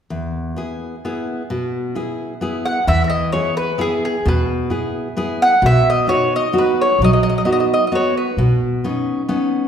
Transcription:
0.10 nylon-string guitar E2
0.56 nylon-string guitar B3 E4 G#4
1.05 nylon-string guitar B3 E4 G#4
1.50 nylon-string guitar B2
1.95 nylon-string guitar B3 E4 G#4
2.41 nylon-string guitar B3 E4 G#4
2.65 mandolin F#5
2.87 upright bass E2, nylon-string guitar E3, mandolin E5
3.04 mandolin E5
3.10 mandolin D#5
3.32 nylon-string guitar B3 E4 G#4, mandolin C#5
3.57 mandolin B4
3.78 nylon-string guitar B3 E4 G#4, mandolin G#4
4.05 mandolin G#4
4.26 upright bass E2, nylon-string guitar B2, mandolin B4
4.70 nylon-string guitar B3 E4 G#4
5.17 nylon-string guitar B3 E4 G#4
5.42 mandolin F#5
5.62 upright bass B1, nylon-string guitar B2
5.66 mandolin E5
5.90 mandolin D#5
6.07 nylon-string guitar B3 D#4 F#4, mandolin C#5
6.36 mandolin D#5
6.53 nylon-string guitar B3 D#4 F#4
6.58 mandolin B4
6.81 mandolin C#5
6.99 upright bass B1, nylon-string guitar F#3
7.04 mandolin D#5
7.13 mandolin D#5
7.23 mandolin D#5
7.29 mandolin D#5
7.38 mandolin D#5
7.45 nylon-string guitar B3 D#4 F#4, mandolin D#5
7.52 mandolin D#5
7.60 mandolin D#5
7.74 mandolin D#5
7.87 mandolin D#5
7.92 nylon-string guitar B3 D#4 F#4, mandolin C#5
8.17 mandolin B4
8.37 upright bass B1, nylon-string guitar B2
8.84 nylon-string guitar B3 C#4 D#4
9.29 nylon-string guitar B3 C#4 D#4

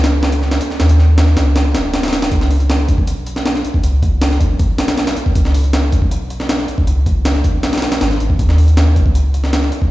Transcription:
Already playing: sub bass C#2
0.04 snare, closed hi-hat
0.23 snare
0.32 closed hi-hat
0.42 snare
0.51 snare
0.61 closed hi-hat
0.70 snare
0.80 sub bass D#2, snare
0.89 closed hi-hat
0.99 snare
1.18 snare, closed hi-hat
1.27 snare
1.37 sub bass C#2, snare, closed hi-hat
1.56 snare, closed hi-hat
1.75 sub bass D#1, snare, closed hi-hat
1.94 snare, closed hi-hat
2.03 snare, closed hi-hat
2.08 snare, closed hi-hat
2.13 snare, closed hi-hat
2.22 snare, closed hi-hat
2.31 sub bass C#2, kick, closed hi-hat
2.41 snare
2.51 open hi-hat
2.60 closed hi-hat
2.70 snare, closed hi-hat
2.88 sub bass B1, kick, closed hi-hat
2.98 kick
3.07 closed hi-hat
3.27 closed hi-hat
3.36 snare
3.46 snare, closed hi-hat
3.55 snare
3.65 closed hi-hat
3.74 kick
3.84 sub bass C#2, closed hi-hat
4.03 kick, closed hi-hat
4.22 snare, closed hi-hat
4.31 snare
4.41 sub bass B1, kick, closed hi-hat
4.59 kick, closed hi-hat
4.78 snare, closed hi-hat
4.88 snare, closed hi-hat
4.98 snare, closed hi-hat
5.07 snare, closed hi-hat
5.17 closed hi-hat
5.26 kick
5.35 sub bass C#2, kick, closed hi-hat
5.45 snare
5.54 open hi-hat
5.64 closed hi-hat
5.73 snare, closed hi-hat
5.92 sub bass B1, kick, closed hi-hat
6.02 kick
6.11 closed hi-hat
6.30 closed hi-hat
6.40 snare
6.49 snare, closed hi-hat
6.59 snare
6.68 closed hi-hat
6.78 kick
6.87 sub bass C#2, closed hi-hat
7.06 kick, closed hi-hat
7.25 snare, closed hi-hat
7.35 snare
7.44 sub bass B1, kick, closed hi-hat
7.63 snare, closed hi-hat
7.73 snare, closed hi-hat
7.78 snare, closed hi-hat
7.82 snare, closed hi-hat
7.92 snare, closed hi-hat
8.01 sub bass G#1, snare, closed hi-hat
8.11 snare
8.20 sub bass G#1, closed hi-hat
8.30 kick
8.39 sub bass D#2, kick, closed hi-hat
8.49 snare
8.58 open hi-hat
8.68 closed hi-hat
8.77 snare, closed hi-hat
8.96 sub bass C#2, kick, closed hi-hat
9.06 kick
9.15 closed hi-hat
9.34 closed hi-hat
9.44 snare
9.53 snare, closed hi-hat
9.63 snare
9.72 closed hi-hat
9.82 kick

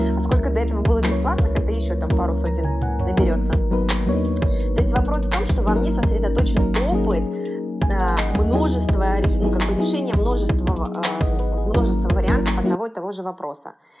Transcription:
Already playing: 808-style bass C#2, fm electric piano F#3 A#3 C#4 E4 A#4 E5
0.32 808-style bass C#2, kick, closed hi-hat
0.68 closed hi-hat
0.85 808-style bass C#2, kick
1.03 fm electric piano F#3 A#3 C#4 E4 B4, clap, closed hi-hat
1.11 fm electric piano C#5
1.38 808-style bass C#2, kick, open hi-hat
1.56 kick
1.74 closed hi-hat
2.10 808-style bass C#2, fm electric piano F#3 A#3 C#4 E4 A#4, kick, closed hi-hat
2.46 fm electric piano A#5, closed hi-hat, high tom
2.64 fm electric piano G#5, mid tom
2.82 fm electric piano F#5, closed hi-hat, mid tom
2.99 fm electric piano C#5, floor tom
3.17 808-style bass G#1, fm electric piano F#3 A#3 B3 D#4 A#4, kick, closed hi-hat
3.53 808-style bass G#1, kick, closed hi-hat
3.71 fm electric piano F#3 B3 D#4 A#4 B4
3.89 clap, closed hi-hat
4.06 808-style bass D#2, fm electric piano F#3 A#3 B3 D4 C#5
4.15 fm electric piano D#4
4.25 closed hi-hat
4.42 808-style bass G#1, kick
4.60 closed hi-hat
4.78 808-style bass G#1, kick
4.96 kick, closed hi-hat
5.05 closed hi-hat
5.14 closed hi-hat
5.23 closed hi-hat
5.31 clap, closed hi-hat
5.49 808-style bass G#1, kick
5.67 fm electric piano F#3 A#3 C#4 D#4 G#4, closed hi-hat
5.76 fm electric piano A#4
6.03 808-style bass G#1, kick, closed hi-hat
6.38 808-style bass G#1, kick, closed hi-hat
6.56 fm electric piano F#3 A#3 C#4 D#4 A#4, kick
6.75 clap, closed hi-hat
6.92 fm electric piano F#3 A#3 C#4 D#4 G#4
7.10 closed hi-hat
7.45 closed hi-hat
7.82 808-style bass G#1, fm electric piano G#5, kick, closed hi-hat
7.90 closed hi-hat
7.99 fm electric piano F#5, closed hi-hat
8.08 closed hi-hat
8.17 fm electric piano D#5, clap, closed hi-hat
8.35 808-style bass D#2, kick
8.53 fm electric piano F#3 B3 D#4 E4 G#4, closed hi-hat
8.89 808-style bass G#1, kick, closed hi-hat
9.24 808-style bass G#1, kick, closed hi-hat
9.42 fm electric piano F#3 B3 D#4 E4 G#4
9.60 clap, closed hi-hat
9.78 fm electric piano F#3 B3 D#4 E4 G#4
9.96 closed hi-hat
10.13 808-style bass G#1, kick
10.31 closed hi-hat
10.49 808-style bass B1, kick
10.67 kick, closed hi-hat
10.76 closed hi-hat
10.85 closed hi-hat
10.94 closed hi-hat
11.03 fm electric piano F#5, clap, closed hi-hat
11.21 808-style bass G#1, fm electric piano D#5, kick
11.39 fm electric piano B4, closed hi-hat
11.58 fm electric piano G#4
11.74 808-style bass G#1, fm electric piano F#3 A#3 C#4 E4 A#4, kick, closed hi-hat
12.10 808-style bass G#1, kick, closed hi-hat
12.27 fm electric piano F#3 A#3 C#4 E4 A#4, kick
12.46 clap, closed hi-hat
12.63 fm electric piano F#3 A#3 C#4 E4 F#4

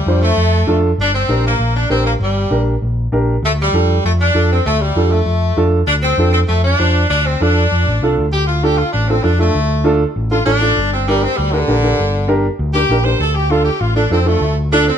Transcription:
Already playing: saxophone section G3
0.06 picked electric bass F2, upright piano D4 F4 C5
0.22 saxophone section A3
0.37 picked electric bass F2
0.67 picked electric bass F2, upright piano D4 F4 A4
0.98 picked electric bass G1, saxophone section D4
1.14 saxophone section C4
1.28 picked electric bass A#1, upright piano D4 G4 A#4
1.47 saxophone section A#3
1.59 picked electric bass A#1
1.76 saxophone section D4
1.90 picked electric bass A#1, saxophone section C4, upright piano D4 G4 A#4
2.06 saxophone section A#3
2.20 picked electric bass G1, saxophone section G3
2.50 picked electric bass A#1, upright piano D4 G4 A#4
2.82 picked electric bass A#1
3.12 picked electric bass A#1, upright piano D4 G4 A#4
3.43 picked electric bass D2, saxophone section A3
3.62 saxophone section G3
3.73 picked electric bass F2, upright piano D4 F4 A4
4.05 picked electric bass F2, saxophone section A3
4.21 saxophone section D4
4.34 picked electric bass F2, upright piano D4 F4 A4
4.52 saxophone section C4
4.66 picked electric bass D2, saxophone section A3
4.81 saxophone section G3
4.96 picked electric bass F2, upright piano D4 F4 A4
5.12 saxophone section A3
5.26 picked electric bass F2
5.57 picked electric bass F2, upright piano D4 F4 A4
5.87 picked electric bass D2, saxophone section D4
6.03 saxophone section C4
6.18 picked electric bass F2, upright piano D4 F4 A4
6.33 saxophone section C4
6.48 picked electric bass F2, saxophone section A3
6.64 saxophone section D4
6.79 picked electric bass F2, upright piano D4 F4 C5
7.10 picked electric bass D2, saxophone section D4
7.26 saxophone section C4
7.40 picked electric bass F2, upright piano D4 F4 A4, saxophone section D4
7.72 picked electric bass F2
7.87 picked electric bass A1
8.02 picked electric bass C2, upright piano D4 F4 A4
8.18 picked electric bass D2
8.32 picked electric bass D2, saxophone section G4
8.47 saxophone section F4
8.63 upright piano D4 F4 A4, saxophone section G4
8.77 saxophone section F4
8.92 picked electric bass A1, saxophone section D4
9.09 saxophone section C4, upright piano D4 F4 A4
9.23 picked electric bass F2, saxophone section D4, upright piano D4 F4 A4
9.39 saxophone section A3, upright piano D4 F4 A4
9.55 picked electric bass D2
9.84 upright piano D4 F4 A4
10.16 picked electric bass A1
10.31 upright piano D4 F4 A4, saxophone section F4
10.45 picked electric bass A1, saxophone section D4, upright piano D4 F4 A4
10.61 upright piano D4 F4 A4
10.77 picked electric bass G1
10.92 saxophone section C4
11.08 saxophone section G3, upright piano D4 G4 A#4
11.23 saxophone section C4
11.37 picked electric bass D2, saxophone section G3
11.53 saxophone section D3, upright piano D4 G4 A#4
11.68 picked electric bass A#1, upright piano D4 G4 A#4
11.83 upright piano D4 G4 A#4
11.99 picked electric bass G1
12.28 upright piano D4 G4 A#4
12.59 picked electric bass D2
12.73 upright piano D4 G4 A#4, saxophone section G4
12.89 picked electric bass A#1, upright piano D4 G4 A#4
13.05 upright piano D4 G4 A#4, saxophone section C5
13.20 picked electric bass D2, saxophone section A4
13.34 saxophone section G4
13.50 upright piano D4 F4 A4, saxophone section F4
13.65 saxophone section G4
13.80 picked electric bass A1, saxophone section F4
13.96 saxophone section D4, upright piano D4 F4 A4
14.10 picked electric bass F2, saxophone section C4, upright piano D4 F4 A4
14.25 saxophone section A3, upright piano D4 F4 A4
14.41 picked electric bass D2
14.72 upright piano D4 F4 A4, saxophone section D4
14.87 saxophone section C4

